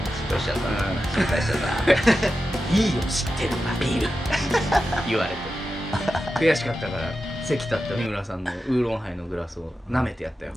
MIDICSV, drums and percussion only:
0, 0, Header, 1, 2, 480
1, 0, Start_track
1, 0, Tempo, 494234
1, 56, Time_signature, 4, 2, 24, 8
1, 7831, End_track
2, 0, Start_track
2, 0, Title_t, "Drums"
2, 54, Note_on_c, 9, 36, 111
2, 56, Note_on_c, 9, 51, 111
2, 151, Note_off_c, 9, 36, 0
2, 153, Note_off_c, 9, 51, 0
2, 293, Note_on_c, 9, 36, 111
2, 295, Note_on_c, 9, 51, 81
2, 390, Note_off_c, 9, 36, 0
2, 392, Note_off_c, 9, 51, 0
2, 533, Note_on_c, 9, 51, 107
2, 544, Note_on_c, 9, 38, 112
2, 630, Note_off_c, 9, 51, 0
2, 641, Note_off_c, 9, 38, 0
2, 767, Note_on_c, 9, 51, 82
2, 772, Note_on_c, 9, 36, 107
2, 864, Note_off_c, 9, 51, 0
2, 869, Note_off_c, 9, 36, 0
2, 1010, Note_on_c, 9, 51, 108
2, 1013, Note_on_c, 9, 36, 115
2, 1107, Note_off_c, 9, 51, 0
2, 1110, Note_off_c, 9, 36, 0
2, 1252, Note_on_c, 9, 51, 84
2, 1254, Note_on_c, 9, 36, 100
2, 1349, Note_off_c, 9, 51, 0
2, 1351, Note_off_c, 9, 36, 0
2, 1486, Note_on_c, 9, 51, 111
2, 1497, Note_on_c, 9, 38, 112
2, 1583, Note_off_c, 9, 51, 0
2, 1594, Note_off_c, 9, 38, 0
2, 1729, Note_on_c, 9, 51, 85
2, 1734, Note_on_c, 9, 36, 105
2, 1826, Note_off_c, 9, 51, 0
2, 1832, Note_off_c, 9, 36, 0
2, 1974, Note_on_c, 9, 49, 106
2, 1976, Note_on_c, 9, 36, 111
2, 2071, Note_off_c, 9, 49, 0
2, 2073, Note_off_c, 9, 36, 0
2, 2213, Note_on_c, 9, 51, 92
2, 2310, Note_off_c, 9, 51, 0
2, 2457, Note_on_c, 9, 51, 102
2, 2468, Note_on_c, 9, 38, 116
2, 2554, Note_off_c, 9, 51, 0
2, 2565, Note_off_c, 9, 38, 0
2, 2693, Note_on_c, 9, 51, 81
2, 2695, Note_on_c, 9, 36, 103
2, 2790, Note_off_c, 9, 51, 0
2, 2792, Note_off_c, 9, 36, 0
2, 2935, Note_on_c, 9, 36, 104
2, 2936, Note_on_c, 9, 51, 117
2, 3032, Note_off_c, 9, 36, 0
2, 3033, Note_off_c, 9, 51, 0
2, 3173, Note_on_c, 9, 36, 119
2, 3174, Note_on_c, 9, 51, 84
2, 3270, Note_off_c, 9, 36, 0
2, 3271, Note_off_c, 9, 51, 0
2, 3407, Note_on_c, 9, 51, 96
2, 3417, Note_on_c, 9, 38, 112
2, 3504, Note_off_c, 9, 51, 0
2, 3514, Note_off_c, 9, 38, 0
2, 3647, Note_on_c, 9, 51, 72
2, 3744, Note_off_c, 9, 51, 0
2, 3888, Note_on_c, 9, 51, 107
2, 3893, Note_on_c, 9, 36, 109
2, 3985, Note_off_c, 9, 51, 0
2, 3990, Note_off_c, 9, 36, 0
2, 4134, Note_on_c, 9, 36, 112
2, 4134, Note_on_c, 9, 51, 76
2, 4231, Note_off_c, 9, 36, 0
2, 4231, Note_off_c, 9, 51, 0
2, 4368, Note_on_c, 9, 51, 100
2, 4379, Note_on_c, 9, 38, 115
2, 4466, Note_off_c, 9, 51, 0
2, 4476, Note_off_c, 9, 38, 0
2, 4606, Note_on_c, 9, 57, 106
2, 4613, Note_on_c, 9, 36, 114
2, 4703, Note_off_c, 9, 57, 0
2, 4710, Note_off_c, 9, 36, 0
2, 7831, End_track
0, 0, End_of_file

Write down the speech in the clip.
失敗しちゃった。うん。失敗しちゃった。いいよ知ってるアピール。言われて。悔しかったから席立った三村さんのウーロンハイのグラスを舐めてやったよ。